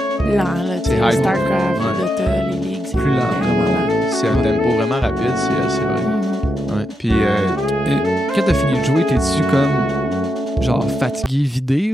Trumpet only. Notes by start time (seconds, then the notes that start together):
Already playing: C#5
0.18 D#5
0.86 A4
1.33 C5
1.79 C#5
2.03 D#5
2.27 E5
2.95 F#4
3.41 G#4
3.89 A4
4.13 F#4
4.34 G#4
4.59 A4
4.80 G#4
5.03 F#4
7.10 F#4
7.56 G#4
8.05 A4
8.29 C5
8.51 C#5
8.73 A4
8.95 G#4
9.16 F#4